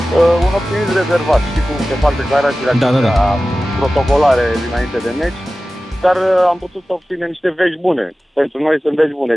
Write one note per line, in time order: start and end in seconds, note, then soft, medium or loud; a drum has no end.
0.00 0.18 E2 medium
0.00 0.38 E2 medium
0.00 0.18 B2 medium
0.00 0.19 E3 medium
0.19 0.41 E2 medium
0.19 0.41 B2 medium
0.19 0.41 E3 medium
0.19 open hi-hat soft
0.42 0.63 A1 medium
0.42 0.88 A2 medium
0.42 0.88 E3 medium
0.42 0.89 A3 medium
0.42 kick loud
0.42 open hi-hat medium
0.65 1.30 A1 medium
0.65 open hi-hat soft
0.87 1.10 A2 medium
0.87 1.10 E3 medium
0.87 1.11 A3 medium
0.87 snare medium
0.87 open hi-hat medium
1.10 1.33 A2 medium
1.10 1.33 E3 medium
1.10 1.33 A3 medium
1.10 open hi-hat soft
1.33 1.54 G1 medium
1.33 1.79 G2 medium
1.33 1.79 D3 medium
1.33 1.80 G3 loud
1.33 kick loud
1.33 open hi-hat medium
1.56 1.98 A1 medium
1.56 kick medium
1.56 open hi-hat soft
1.79 2.01 G2 medium
1.79 2.01 D3 medium
1.79 2.02 G3 medium
1.79 snare loud
1.79 open hi-hat medium
2.02 2.23 D2 medium
2.02 2.24 D3 medium
2.02 2.24 A3 medium
2.02 2.25 D4 medium
2.02 kick medium
2.02 open hi-hat soft
2.25 2.70 D3 medium
2.25 2.71 A3 medium
2.25 2.71 D4 loud
2.25 snare medium
2.49 snare medium
2.71 2.93 D3 medium
2.71 2.93 A3 medium
2.71 2.94 D4 medium
2.71 high tom medium
2.93 3.15 D3 medium
2.93 3.16 A3 medium
2.93 3.16 D4 medium
2.93 high tom medium
3.16 3.37 E2 medium
3.16 3.61 E2 medium
3.16 3.61 B2 medium
3.16 3.61 E3 loud
3.16 kick loud
3.16 mid tom medium
3.27 mid tom medium
3.39 3.60 F#2 medium
3.39 mid tom medium
3.50 mid tom medium
3.62 4.04 G2 medium
3.62 3.84 G2 medium
3.62 3.84 D3 medium
3.62 3.84 G3 medium
3.62 mid tom medium
3.73 floor tom medium
3.85 4.06 G2 medium
3.85 4.07 D3 medium
3.85 4.07 G3 medium
3.85 floor tom medium
3.97 floor tom medium
4.08 4.29 G2 medium
4.08 4.53 G2 medium
4.08 4.53 D3 medium
4.08 4.32 G3 medium
4.08 4.32 B3 medium
4.08 4.31 D4 medium
4.08 4.30 G4 medium
4.08 kick medium
4.08 crash medium
4.30 4.72 D2 medium
4.30 4.54 G3 soft
4.30 4.54 B3 medium
4.30 4.55 D4 medium
4.30 4.55 G4 medium
4.30 closed hi-hat medium
4.53 5.90 G2 medium
4.53 5.00 D3 medium
4.53 4.79 G3 medium
4.53 4.78 B3 medium
4.53 4.77 D4 medium
4.53 4.76 G4 medium
4.53 snare loud
4.53 closed hi-hat medium
4.77 5.18 G2 medium
4.77 5.24 G3 medium
4.77 5.24 B3 medium
4.77 5.23 D4 medium
4.77 5.22 G4 medium
4.77 kick medium
4.77 closed hi-hat medium
5.00 closed hi-hat medium
5.22 5.87 G2 medium
5.22 5.45 G3 medium
5.22 5.46 B3 medium
5.22 5.47 D4 medium
5.22 5.47 G4 medium
5.22 kick medium
5.22 closed hi-hat medium
5.45 5.91 G3 medium
5.45 5.91 B3 medium
5.45 5.91 D4 medium
5.45 5.92 G4 medium
5.45 snare medium
5.45 closed hi-hat medium
5.69 closed hi-hat medium
5.91 6.36 G2 medium
5.91 6.56 G2 medium
5.91 6.37 D3 medium
5.91 6.15 G3 medium
5.91 6.15 B3 medium
5.91 6.14 D4 medium
5.91 6.13 G4 medium
5.91 kick medium
5.91 closed hi-hat medium
6.14 6.37 G3 soft
6.14 6.37 B3 medium
6.14 6.38 D4 medium
6.14 6.39 G4 medium
6.14 closed hi-hat medium
6.37 6.83 G2 medium
6.37 6.83 D3 medium
6.37 6.61 G3 medium
6.37 6.60 B3 medium
6.37 6.60 D4 medium
6.37 6.58 G4 medium
6.37 snare medium
6.37 closed hi-hat medium
6.59 7.48 G2 medium
6.59 7.07 G3 soft
6.59 7.06 B3 soft
6.59 7.05 D4 medium
6.59 7.04 G4 medium
6.59 kick medium
6.59 closed hi-hat medium
6.84 snare soft
6.96 snare soft
7.05 7.28 G3 soft
7.05 7.29 B3 soft
7.05 7.30 D4 soft
7.05 7.30 G4 medium
7.18 high tom soft
7.29 7.74 G3 medium
7.29 7.74 B3 medium
7.29 7.74 D4 medium
7.29 7.75 G4 medium
7.29 mid tom medium
7.52 floor tom medium
7.63 floor tom medium